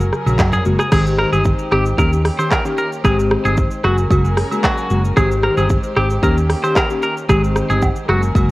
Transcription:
Already playing: F#3 C#4 G#4 A#4
0.00 shaker
0.13 cross-stick, shaker
0.26 A#1 C#3 G#3 A#3 F#4, high agogo, shaker
0.39 F#2, kick, cross-stick, clap, low woodblock, shaker
0.52 G#4, mid tom, shaker
0.65 F#1 C#3 G#3 A#3 F#4, shaker
0.79 G#4, cross-stick, shaker
0.92 G#1 D#3 G#3 C4 D#4 G4 G#4 C5, kick, cross-stick, crash, high agogo, shaker
1.07 shaker
1.18 A#4, cross-stick
1.32 G1 D#3 G#3 C4 G4 G#4, high agogo, shaker
1.45 kick, shaker
1.59 shaker
1.71 G#1 D#3 G#3 C4 G4, cross-stick, high agogo
1.86 shaker
1.98 D#2 D#3 A#3 C#4 G4 A#4, kick, high agogo, shaker
2.13 shaker
2.25 cross-stick, open hi-hat
2.39 D#3 A#3 C#4 G4 C5, high agogo, shaker
2.51 A#4, kick, cross-stick, clap, low woodblock, shaker
2.65 D#3 A#3 C#4 G4, shaker
2.78 A#4, shaker
2.93 shaker
3.04 G#1 D#3 G#3 C4 D#4 G4 G#4 C5, kick, cross-stick, high agogo, shaker
3.19 shaker
3.31 cross-stick
3.45 G1 D#3 G#3 C4 G4 G#4, high agogo, shaker
3.57 kick, shaker
3.71 shaker
3.84 F#1 C#3 F#3 G#3 A#3 C#4 F#4 G#4 A#4, cross-stick, high agogo
3.98 shaker
4.10 F#1 C#3 G#3 A#3 F#4, kick, high agogo, shaker
4.25 shaker
4.37 cross-stick, open hi-hat
4.51 C#3 G#3 A#3 F#4, high agogo, shaker
4.64 F#4, kick, cross-stick, clap, low woodblock, shaker
4.78 shaker
4.90 F#1 C#3 G#3 A#3 F#4, shaker
5.05 shaker
5.17 G#1 D#3 G#3 C4 D#4 G4 G#4 C5, kick, cross-stick, high agogo, shaker
5.32 shaker
5.43 A#4, cross-stick
5.57 G1 D#3 G#3 C4 G4 G#4, high agogo, shaker
5.69 kick, shaker
5.83 shaker
5.96 G#1 D#3 G#3 C4 G4, cross-stick, high agogo
6.10 shaker
6.23 D#2 D#3 A#3 C#4 G4 A#4, kick, high agogo, shaker
6.38 shaker
6.50 cross-stick, open hi-hat
6.64 D#3 A#3 C#4 G4 C5, high agogo, shaker
6.76 A#4, kick, cross-stick, clap, low woodblock, shaker
6.90 D#3 A#3 C#4 G4, shaker
7.03 A#4, shaker
7.17 shaker
7.29 G#1 D#3 G#3 C4 D#4 G4 G#4 C5, kick, cross-stick, high agogo, shaker
7.44 shaker
7.56 cross-stick, shaker
7.70 G1 D#3 G#3 C4 G4 G#4, high agogo, shaker
7.82 kick, low woodblock, shaker
7.96 shaker
8.09 F#1 C#3 F#3 G#3 A#3 C#4 F#4 G#4 A#4, cross-stick, high agogo
8.23 shaker
8.35 F#1 C#3 G#3 A#3 F#4, kick, high agogo, shaker

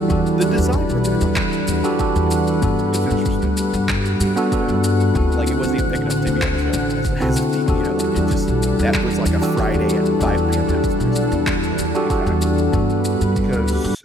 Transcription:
Already playing: E3 G3 D4 F#4 G4 A4 F#5
0.08 E2 D4 F#4 G4 A4 B4, kick, shaker
0.26 shaker
0.41 shaker
0.58 E2, shaker
0.73 kick, shaker
0.89 B1, shaker
1.04 shaker
1.21 E2, shaker
1.36 kick, clap, shaker
1.53 shaker
1.67 E2, shaker
1.84 D4 F#4 G4 A4, shaker
1.99 D4 F#4 G4 A4, kick, shaker
2.16 E2, shaker
2.31 shaker
2.47 shaker
2.61 G2 G3 B3 D4 F#4 A4, kick, shaker
2.79 shaker
2.94 shaker
3.10 G2, shaker
3.25 kick, shaker
3.42 D2, shaker
3.57 shaker
3.73 G2, shaker
3.89 kick, clap, shaker
4.05 shaker
4.20 G2, shaker
4.36 B3 D4 F#4 A4, shaker
4.52 B3 D4 F#4 A4, kick, shaker
4.68 G2, shaker
4.84 shaker
5.00 shaker
5.14 D2 D3 C4 E4 F#4 A4, kick, shaker
5.32 shaker
5.47 shaker
5.63 D2, shaker
5.78 kick, shaker
5.95 A1, shaker
6.10 shaker
6.26 D2, shaker
6.42 kick, clap, shaker
6.58 shaker
6.73 A1, shaker
6.90 shaker
7.05 kick, shaker
7.21 C2 C4 E4 F#4 A4, shaker
7.36 shaker
7.53 shaker
7.67 E2 E3 G3 D4 F#4 G4 A4, kick, shaker
7.84 shaker
7.99 shaker
8.16 E2, shaker
8.31 kick, shaker
8.48 B1, shaker
8.63 shaker
8.79 E2, shaker
8.94 kick, clap, shaker
9.11 shaker
9.26 E2, shaker
9.42 D4 F#4 G4 A4, shaker
9.57 D4 F#4 G4 A4, kick, shaker
9.74 E2, shaker
9.89 shaker
10.06 shaker
10.20 E2 D4 F#4 G4 A4, kick, shaker
10.37 shaker
10.53 shaker
10.68 E2, shaker
10.84 kick, shaker
11.00 B1, shaker
11.16 shaker
11.32 E2, shaker
11.47 kick, clap, shaker
11.63 shaker
11.78 E2, shaker
11.95 D4 F#4 G4 A4, shaker
12.10 D4 F#4 G4 A4, kick, shaker
12.26 E2, shaker
12.42 shaker
12.58 shaker
12.72 G2 G3 B3 D4 F#4 A4 B4 F#5, kick, shaker
12.90 shaker
13.05 shaker
13.21 G2, shaker
13.36 kick, shaker
13.53 D2, shaker
13.68 shaker
13.84 G2, shaker

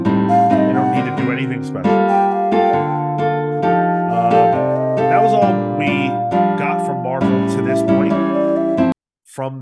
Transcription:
0.05 A2 G3 C4 D#4
0.29 F5
0.50 G3 C4 D#4 E5
0.57 D#5
0.74 F#5
0.95 D3 C4 F#4 A#4
1.17 C4 F#4 A#4
1.84 G3 A#3 F4 A4
2.09 G5
2.32 F5
2.52 A#3 F4 A4 G#5
2.56 G5
2.73 D3
3.18 A#3 F4 A4
3.62 F3 D#4 G4 A4
4.10 F5
4.30 D#4 G4 A4
4.52 C3 D5
4.76 D#5
4.97 D#4 G4 A4 F5
5.41 A#2 G3 D4 F4
5.87 G3 D4 F4
6.31 F3 G3 D4 F4
7.21 A2 G3 C#4 E4
7.68 E5
7.88 G3 C#4 E4
8.10 E3 G3 C#4 E4 D5
8.15 C#5
8.33 D5
8.57 E5
8.77 F3 C4 E4

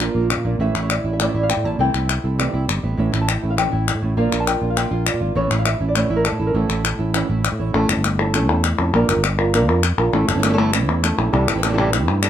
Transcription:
Already playing: A#2 A#3 D4 F4 A#4
0.00 F3 A#3 D4 F4, clap
0.15 A#1 A#3
0.30 C#3, muted nylon-string guitar stroke, clap
0.37 A#2
0.45 A#1 A#2 A#3 D4 F4
0.59 A1 A2 E3 A3 C#4 E4 E5
0.75 A1 A3 C#4 E4, clap
0.83 C#5
0.90 D5, muted nylon-string guitar stroke, clap
1.04 A1 A3 C#4 E4
1.13 E5
1.20 A2 E3 A3 C#4 E4 D5, clap
1.34 A1 A3 C#4 E4
1.43 F5
1.50 A2 G5, muted nylon-string guitar stroke, clap
1.57 A2
1.64 A1 A#2 A3 C#4 E4 A5
1.79 C2 C3 E3 A3 C4 E4 A4 E5 G5
1.94 C2 A3 C4 E4, clap
2.09 E5, muted nylon-string guitar stroke, clap
2.24 C2 A3 C4 E4 A4
2.38 C3 E3 G3 A3 C4 E4, clap
2.54 C2 A3 C4 E4
2.68 G1 C4, muted nylon-string guitar stroke, clap
2.83 A1 A3 B3 C4 E4
2.97 A1 A2 E3 A3 C#4 E4 E5
3.12 A1 A3 C#4 E4, clap
3.21 A5
3.28 G5, muted nylon-string guitar stroke, clap
3.42 A1 A3 C#4 E4
3.50 F5
3.57 A2 E3 A3 C#4 E4 G5, clap
3.72 A1 A3 C#4 E4
3.87 muted nylon-string guitar stroke, clap
3.95 A2
4.02 A1 A2 A3 C#4 E4
4.17 A#1 F3 A#3 D4 F4 A#4 D5 F5
4.31 A#1 A#3 D4 F4, clap
4.40 A5
4.47 G5, muted nylon-string guitar stroke, clap
4.61 A#1 A#3 D4 F4
4.70 F5
4.76 F3 A#3 D4 F4 G5, clap
4.91 A#1 A#3 D4 F4
5.05 D5, muted nylon-string guitar stroke, clap
5.14 A#2
5.20 G#1 A#3 D4 F4 F5
5.35 A1 A2 E3 A3 C#4 E4 C#5
5.50 A1 A3 C#4 E4, clap
5.59 F5
5.65 E5, muted nylon-string guitar stroke, clap
5.80 A1 A3 C#4 E4
5.89 D5
5.95 A2 E3 A3 C#4 E4 C#5, clap
6.10 A1 A3 C#4 E4
6.16 A#4
6.24 A4, muted nylon-string guitar stroke, clap
6.32 A2
6.39 A1 A3 C#4 E4
6.47 A#4
6.54 A1 A2 E3 A3 C#4 E4 A4
6.69 A1 A3 C#4 E4, clap
6.84 muted nylon-string guitar stroke, clap
6.99 A1 A3 C#4 E4
7.14 A2 E3 A3 C#4 E4, clap
7.29 A1 A3 C#4 E4
7.44 C#5, muted nylon-string guitar stroke, clap
7.52 A2
7.59 A1 A3 C#4 E4 C#5
7.73 A1 E3 A3 C#4 E4 A4
7.89 G1 C#4 E4, clap
7.97 G1
8.04 muted nylon-string guitar stroke, clap
8.19 C#4 E4 A4
8.34 E3 A3 C#4 E4 A4, clap
8.49 E2 C#4 E4 A4
8.64 muted nylon-string guitar stroke, clap
8.79 F2 C#4 E4 A4
8.93 A#1 F3 A#3 D4 F4 A#4, clap
9.09 G1 D4 F4 A#4, clap
9.17 G1
9.24 muted nylon-string guitar stroke, clap
9.38 D4 F4 A#4
9.53 F3 A#3 D4 F4 A#4, clap
9.68 F2 D4 F4 A#4
9.83 muted nylon-string guitar stroke, clap
9.98 A#1 D4 F4 A#4
10.12 A1 E3 A3 C#4 E4 A4, muted nylon-string guitar stroke, clap
10.28 G1 E3 A3 C#4 E4 A4, clap
10.34 G1 E3 A3 C#4 E4
10.39 E3 A3 C#4 E4
10.43 E3 A3 C#4 E4 A4, clap
10.49 A3 C#4 E4 A4
10.53 A3 C#4 E4 A4
10.58 E3 A3 C#4 E4 A4
10.73 E3 A3 C#4 E4, muted nylon-string guitar stroke, clap
10.88 E2
11.02 A3 C#4 E4 A4, muted nylon-string guitar stroke, clap
11.18 A#1 A3 C#4 E4 A4
11.32 C2 C3 E3 G3 C4 E4 A4, muted nylon-string guitar stroke, clap
11.48 A1 E3 G3 A3 C4 E4, clap
11.54 A1 E3 A3 C4 E4
11.58 E3 A3 C4 E4
11.63 C3 E3 G3 A3 C4 E4 A4, clap
11.69 E3 G3 C4 E4 A4
11.73 E3 G3 C4 E4 A4
11.78 C3 E3 G3 C4 E4 A4
11.92 C3 E3 A3 C4 E4, muted nylon-string guitar stroke, clap
12.08 G2
12.22 G3 C4 E4 A4, muted nylon-string guitar stroke, clap

